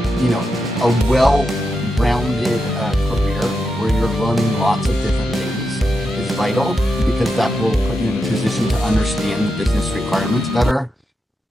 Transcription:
Already playing: A#2 D3 F3 A#3 D4 D5
0.03 A#2 F3 A#3, kick, snare
0.17 snare
0.27 D3 F3 A#3 D4, snare
0.32 A#2
0.41 snare
0.51 A#2 D3 F3 A#3 D4, snare
0.64 snare
0.76 A#3 A4, snare
0.80 F3
0.89 snare
0.99 G2 D3 G3 A#4, kick, crash
1.25 D3 G3 G5, kick
1.49 G2 D3 G3, snare, open hi-hat
1.73 D3 G3 F5
1.97 D3 G5, kick, open hi-hat
2.20 D3 G3 F5
2.44 G2 D3 G3, snare, open hi-hat
2.69 D#5
2.93 G2 D3 G3 D5, kick, open hi-hat
3.16 D3 G3, kick
3.30 C5
3.41 G2 D3 G3, snare, open hi-hat
3.64 D3 G3 A#4
3.89 D3 A#4, kick, open hi-hat
4.02 snare
4.12 D3 G3 D5
4.37 G2 D3 G3, snare, open hi-hat
4.84 C3 G3 C4 F5, kick, crash
5.08 G3 C4, kick
5.33 C3 G3 C4 G5, snare, open hi-hat
5.56 G3 C4
5.81 G2 G5, kick, open hi-hat
6.04 G2 G3 C4 F5
6.29 C3 G3 C4, snare, open hi-hat
6.54 D#5
6.77 C3 G3 C4 D5, kick, open hi-hat
7.01 G3 C4, kick
7.25 C3 G3 C4 C5, snare, open hi-hat
7.49 G3 C4
7.73 G2, kick, open hi-hat
7.97 G2 G3 C4
8.21 F2 C3 G3 C4, snare
8.34 snare
8.46 D#2 D5, snare
8.58 snare
8.69 D#3 A#3 D#4 D#5, kick, open hi-hat, crash
8.93 A#3 D#4, kick
9.17 D#3 A#3 D#4 F5, snare, open hi-hat
9.41 A#3 D#4
9.66 A#2 D#5, kick, open hi-hat
9.77 snare
9.89 A#2 A#3 D#4
10.13 D#3 A#3, snare, open hi-hat
10.17 D#4
10.61 D#3 A#3 D#4 A#4, kick, open hi-hat

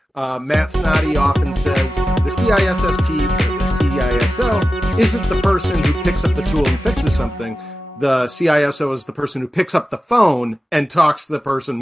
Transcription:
0.54 F#3 F#4, kick, closed hi-hat
0.74 F#1 F#4, open hi-hat
0.84 F#1 F#3, closed hi-hat
0.95 kick, clap, closed hi-hat
1.05 F#4
1.15 F#1 F#3, open hi-hat
1.25 F#2, closed hi-hat
1.36 F#4, kick, closed hi-hat
1.46 F#3
1.56 F#1, open hi-hat
1.66 F#2 F#4, closed hi-hat
1.76 F#3, kick, clap, closed hi-hat
1.97 F#1 F#4, open hi-hat
2.07 F#1 F#3, closed hi-hat
2.17 kick, closed hi-hat
2.27 F#4
2.38 F#2 F#3, open hi-hat
2.48 F#1, closed hi-hat
2.58 F#4, kick, clap, closed hi-hat
2.68 F#3
2.78 F#1, open hi-hat
2.89 F#1 F#4, closed hi-hat
2.99 F#3, kick, closed hi-hat
3.19 F#1 F#4, open hi-hat
3.29 E1 F#3, closed hi-hat
3.40 kick, clap, closed hi-hat
3.50 F#4
3.60 F#1 F#3, open hi-hat
3.70 F#1, closed hi-hat
3.80 F#4, kick, closed hi-hat, shaker
3.91 F#3
4.00 F#1, open hi-hat, shaker
4.11 F#1 F#4, closed hi-hat, shaker
4.21 F#3, kick, clap, closed hi-hat, shaker
4.42 F#1 F#4, open hi-hat, shaker
4.52 F#2 F#3, closed hi-hat, shaker
4.62 kick, closed hi-hat, shaker
4.72 F#4
4.82 F#1 F#3, open hi-hat, shaker
4.92 F#2, closed hi-hat, shaker
5.03 F#4, kick, clap, closed hi-hat, shaker
5.13 F#3
5.23 F#1, open hi-hat, shaker
5.33 F#1 F#4, closed hi-hat, shaker
5.43 F#3, kick, closed hi-hat, shaker
5.64 F#2 F#4, open hi-hat, shaker
5.74 F#1 F#3, closed hi-hat, shaker
5.84 kick, clap, closed hi-hat, shaker
5.95 F#4
6.05 F#1 F#3, open hi-hat, shaker
6.15 F#1, closed hi-hat, shaker
6.25 F#4, kick, closed hi-hat, shaker
6.36 F#3
6.46 F#1 G3, open hi-hat, shaker
6.55 E1 G3, closed hi-hat, shaker
6.66 E3, kick, clap, closed hi-hat, shaker
6.87 A#1 F#3, open hi-hat, shaker
6.96 A#1 C#4, closed hi-hat, shaker
7.07 F#1 F#3, kick, floor tom

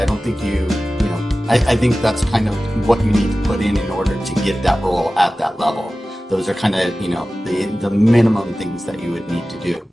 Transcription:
0.08 D2 D3 F3 D4 F4 A4, kick, shaker
0.24 shaker
0.39 F3 D4 F4 A4, shaker
0.54 D2, shaker
0.69 D3 F3 D4 F4 A4, snare, shaker
0.85 shaker
0.98 A1 F3 D4 F4 A4, kick
1.15 D4 F4 A4, shaker
1.31 kick, shaker
1.44 D4 F4 A4, shaker
1.59 D2 F3 D4 F4 A4, kick, shaker
1.75 D4 F4 A4, shaker
1.90 D3 F3 D4 F4 A4, snare, shaker
2.08 shaker
2.21 G1 G3 A#3 D4 G4, kick, shaker
2.37 shaker
2.51 G2 D3 G3 A#3 D4 G4, shaker
2.68 shaker
2.82 G3 A#3 D4 G4, shaker
2.99 G1, shaker
3.13 G2 D3 G3 A#3 D4 G4, snare, shaker
3.29 shaker
3.42 D2 G3 A#3 D4 G4, kick, shaker
3.58 G3 A#3 D4 G4, shaker
3.75 C2 C3 G3 C4 E4 G4, kick, shaker
3.90 C4 E4 G4, shaker
4.05 C2 G3 C4 E4 G4, kick, shaker
4.20 C4 E4 G4, shaker
4.35 C3 G3 C4 E4 G4, snare, shaker
4.53 shaker
4.65 G1 G3 C4 E4 G4, kick, snare, shaker
4.83 shaker
4.95 F3 A3 C4 F4 G4
5.11 C4 F4 G4
5.59 F3 A3 C4 F4 G4
5.88 A3 C4 F4 G4
6.03 C4 F4 G4
6.36 C4 F4 G4
6.51 A3 C4 F4 G4
6.82 F3 A3 C4 F4 G4
7.14 G3 C4 D4 G4
7.29 G3 C4 D4 G4
7.46 C3 E3 G3 C4 D4 G4
7.62 G3 C4 D4 G4
8.06 C3 E3 G3 C4 D4 G4
8.36 G3 C4 D4 G4
8.53 G3 C4 D4 G4
8.83 G3 C4 D4 G4
8.98 G3 C4 D4 G4
9.29 C3 E3 G3 C4 D4 G4
9.59 G3 C4 D4 G4

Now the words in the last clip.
I don't think you, you know, I, I, think that's kind of what you need to put in in order to get that role at that level. Those are kind of, you know, the the minimum things that you would need to do.